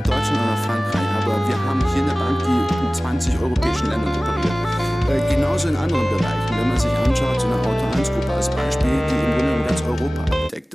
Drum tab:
RD |xxxxxxxxxxxx|xxxxxxxxxxxx|xxxxxxxxxxxx|
SD |---o-o---o-o|---o-o---o--|---o-----o--|
BD |o-----o----o|o----oo----o|o-----o----o|